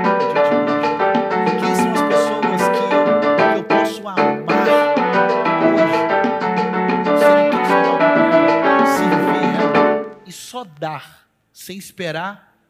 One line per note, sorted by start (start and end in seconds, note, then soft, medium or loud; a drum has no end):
0.04 0.48 E2 medium
0.04 0.30 G3 medium
0.04 0.30 G4 medium
0.04 0.30 B4 medium
0.04 cowbell medium
0.04 high conga soft
0.04 low agogo medium
0.04 maracas medium
0.19 cowbell loud
0.19 high conga soft
0.19 low agogo medium
0.19 maracas medium
0.35 0.49 D3 medium
0.35 0.49 D4 medium
0.35 0.49 D5 medium
0.35 high conga soft
0.35 low agogo loud
0.35 claves medium
0.35 maracas soft
0.51 1.26 A1 medium
0.51 0.64 D3 medium
0.51 0.64 D4 medium
0.51 0.64 D5 medium
0.51 cowbell medium
0.51 high conga medium
0.51 maracas soft
0.67 0.93 D3 medium
0.67 0.93 D4 medium
0.67 0.94 D5 medium
0.67 cowbell medium
0.67 high conga soft
0.67 maracas medium
0.83 cowbell loud
0.83 high conga soft
0.83 low agogo loud
0.83 claves medium
0.83 maracas medium
0.99 1.25 G3 medium
0.99 1.26 G4 medium
0.99 1.26 A4 medium
0.99 cowbell medium
0.99 high conga soft
0.99 maracas soft
1.15 cowbell medium
1.15 high conga loud
1.15 low agogo medium
1.15 maracas soft
1.30 1.75 D2 medium
1.30 1.57 F#3 medium
1.30 1.57 F#4 medium
1.30 1.57 A4 medium
1.30 high conga soft
1.30 maracas medium
1.46 cowbell loud
1.46 high conga soft
1.46 low conga medium
1.46 low agogo loud
1.46 claves medium
1.46 maracas medium
1.62 1.88 F#3 medium
1.62 1.89 F#4 medium
1.62 1.89 A4 medium
1.62 high conga soft
1.62 low conga medium
1.62 maracas soft
1.79 2.53 D2 loud
1.79 cowbell medium
1.79 high conga medium
1.79 low agogo loud
1.79 claves medium
1.79 maracas soft
1.94 2.07 D3 medium
1.94 2.08 D4 medium
1.94 2.08 D5 medium
1.94 high conga soft
1.94 low agogo medium
1.94 maracas medium
2.10 2.37 D3 medium
2.10 2.37 D4 medium
2.10 2.37 D5 medium
2.10 cowbell loud
2.10 high conga soft
2.10 low agogo medium
2.10 maracas medium
2.27 high conga soft
2.27 low agogo medium
2.27 maracas soft
2.43 2.56 F#3 medium
2.43 2.56 F#4 medium
2.43 2.56 A4 medium
2.43 cowbell medium
2.43 high conga medium
2.43 low agogo loud
2.43 claves medium
2.43 maracas soft
2.58 3.03 E2 medium
2.58 2.85 G3 medium
2.58 2.85 G4 medium
2.58 2.85 B4 medium
2.58 cowbell medium
2.58 high conga soft
2.58 low agogo medium
2.58 maracas medium
2.74 cowbell loud
2.74 high conga soft
2.74 low agogo medium
2.74 maracas medium
2.90 3.04 D3 medium
2.90 3.04 D4 medium
2.90 3.04 D5 medium
2.90 high conga soft
2.90 low agogo loud
2.90 claves medium
2.90 maracas soft
3.06 3.36 A1 loud
3.06 3.20 D3 medium
3.06 3.20 D4 medium
3.06 3.20 D5 medium
3.06 cowbell medium
3.06 high conga medium
3.06 low timbale medium
3.06 maracas soft
3.22 3.35 D3 medium
3.22 3.35 D4 medium
3.22 3.36 D5 loud
3.22 cowbell medium
3.22 high conga soft
3.22 maracas medium
3.38 3.50 A1 medium
3.38 3.49 E4 loud
3.38 3.49 G4 loud
3.38 3.49 A4 loud
3.38 cowbell loud
3.38 low conga loud
3.38 high timbale loud
3.38 claves loud
3.38 maracas loud
3.70 3.82 A1 loud
3.70 3.80 E4 loud
3.70 3.80 G4 medium
3.70 3.80 A4 medium
3.70 cowbell loud
3.70 low conga loud
3.70 high timbale loud
3.70 claves loud
3.70 maracas medium
4.17 4.30 D2 medium
4.17 4.28 D4 medium
4.17 4.28 F#4 loud
4.17 4.28 A4 medium
4.17 cowbell loud
4.17 low conga loud
4.17 high timbale loud
4.17 claves loud
4.17 maracas loud
4.49 4.61 D2 loud
4.49 4.60 D4 loud
4.49 4.60 F#4 medium
4.49 4.60 A4 medium
4.49 cowbell loud
4.49 low conga loud
4.49 high timbale loud
4.49 claves loud
4.49 maracas loud
4.65 4.92 D3 medium
4.65 4.95 D4 loud
4.65 4.92 D4 medium
4.65 4.93 D5 medium
4.65 cowbell loud
4.65 high conga soft
4.65 low agogo medium
4.65 maracas medium
4.81 high conga soft
4.81 low agogo medium
4.81 maracas soft
4.97 5.11 F#3 medium
4.97 5.30 B3 loud
4.97 5.11 F#4 medium
4.97 5.11 A4 medium
4.97 cowbell medium
4.97 high conga loud
4.97 low agogo loud
4.97 claves medium
4.97 maracas soft
5.13 5.58 E2 loud
5.13 5.39 G3 medium
5.13 5.40 G4 medium
5.13 5.40 B4 medium
5.13 cowbell medium
5.13 high conga soft
5.13 low agogo medium
5.13 maracas medium
5.29 5.46 A3 loud
5.29 cowbell loud
5.29 high conga soft
5.29 low agogo medium
5.29 maracas medium
5.45 5.58 E3 medium
5.45 5.75 G3 medium
5.45 5.58 E4 medium
5.45 5.59 E5 medium
5.45 high conga soft
5.45 low agogo loud
5.45 claves medium
5.45 maracas soft
5.61 6.36 A1 medium
5.61 5.74 E3 medium
5.61 5.75 E4 medium
5.61 5.75 E5 medium
5.61 cowbell medium
5.61 high conga medium
5.61 low timbale medium
5.61 maracas soft
5.77 6.04 E3 medium
5.77 6.09 A3 medium
5.77 6.04 E4 medium
5.77 6.04 E5 medium
5.77 cowbell medium
5.77 high conga soft
5.77 maracas medium
5.93 cowbell loud
5.93 high conga soft
5.93 low agogo loud
5.93 claves medium
5.93 maracas loud
6.08 6.35 G3 medium
6.08 6.36 G4 medium
6.08 6.36 A4 medium
6.08 cowbell medium
6.08 high conga soft
6.08 maracas soft
6.24 cowbell medium
6.24 high conga loud
6.24 low agogo medium
6.24 maracas soft
6.41 6.86 D2 loud
6.41 6.67 F#3 medium
6.41 6.67 F#4 medium
6.41 6.68 A4 medium
6.41 high conga soft
6.41 maracas medium
6.56 cowbell loud
6.56 high conga soft
6.56 low conga medium
6.56 low agogo loud
6.56 claves medium
6.56 maracas medium
6.73 6.99 F#3 medium
6.73 6.99 F#4 medium
6.73 6.99 A4 medium
6.73 high conga soft
6.73 maracas soft
6.88 7.63 D2 medium
6.88 cowbell medium
6.88 high conga medium
6.88 low timbale medium
6.88 low agogo loud
6.88 claves medium
6.88 maracas soft
7.04 7.18 D3 medium
7.04 7.19 D4 medium
7.04 7.19 D5 medium
7.04 high conga soft
7.04 low agogo medium
7.04 maracas medium
7.20 7.47 D3 medium
7.20 7.50 D4 loud
7.20 7.47 D4 loud
7.20 7.47 D5 loud
7.20 cowbell loud
7.20 high conga soft
7.20 low agogo medium
7.20 maracas medium
7.36 high conga soft
7.36 low agogo medium
7.36 maracas soft
7.52 7.66 F#3 medium
7.52 7.69 B3 loud
7.52 7.66 F#4 medium
7.52 7.66 A4 medium
7.52 cowbell medium
7.52 high conga medium
7.52 low agogo loud
7.52 claves medium
7.52 maracas soft
7.67 8.13 E2 medium
7.67 7.95 G3 medium
7.67 7.98 C#4 loud
7.67 7.95 G4 medium
7.67 7.95 B4 medium
7.67 cowbell medium
7.67 high conga soft
7.67 low agogo medium
7.67 maracas medium
7.84 cowbell loud
7.84 high conga soft
7.84 low agogo medium
7.84 maracas medium
7.99 8.13 E3 medium
7.99 8.29 D4 loud
7.99 8.13 E4 medium
7.99 8.13 E5 medium
7.99 high conga soft
7.99 low agogo loud
7.99 claves medium
7.99 maracas soft
8.15 8.90 A1 loud
8.15 8.29 E3 medium
8.15 8.29 E4 medium
8.15 8.29 E5 medium
8.15 cowbell medium
8.15 high conga medium
8.15 maracas soft
8.31 8.58 E3 loud
8.31 8.61 D4 loud
8.31 8.58 E4 medium
8.31 8.58 E5 medium
8.31 cowbell medium
8.31 high conga soft
8.31 maracas medium
8.48 cowbell loud
8.48 high conga soft
8.48 low agogo loud
8.48 claves medium
8.48 maracas loud
8.62 8.90 G3 medium
8.62 8.93 C#4 loud
8.62 8.90 G4 medium
8.62 8.90 A4 medium
8.62 cowbell medium
8.62 high conga soft
8.62 maracas soft
8.79 cowbell medium
8.79 high conga loud
8.79 low agogo medium
8.79 maracas soft
8.95 9.40 D2 medium
8.95 9.21 F#3 medium
8.95 9.55 D4 loud
8.95 9.22 F#4 medium
8.95 9.22 A4 medium
8.95 high conga soft
8.95 maracas medium
9.11 cowbell loud
9.11 high bongo loud
9.11 high conga soft
9.11 low conga medium
9.11 high timbale loud
9.11 low agogo loud
9.11 claves medium
9.11 maracas medium
9.23 9.53 F#3 medium
9.23 high bongo loud
9.27 9.53 F#4 medium
9.27 9.54 A4 medium
9.27 high conga soft
9.27 low timbale medium
9.27 maracas soft
9.33 high bongo medium
9.43 9.72 D2 medium
9.43 cowbell medium
9.43 high conga medium
9.43 low agogo loud
9.43 claves medium
9.43 maracas soft
9.54 low bongo medium
9.59 9.72 D3 medium
9.59 9.72 D4 medium
9.59 9.72 D5 medium
9.59 high conga soft
9.59 low timbale medium
9.59 low agogo medium
9.59 maracas medium
9.65 low bongo medium
9.73 9.91 D2 loud
9.73 9.89 D3 medium
9.73 9.89 A3 medium
9.73 9.90 D4 medium
9.73 9.90 F#4 medium
9.73 9.91 F#4 medium
9.73 9.90 A4 medium
9.73 9.90 D5 loud
9.73 low bongo loud
9.73 low conga loud
9.73 low timbale loud
9.73 claves loud
9.73 maracas medium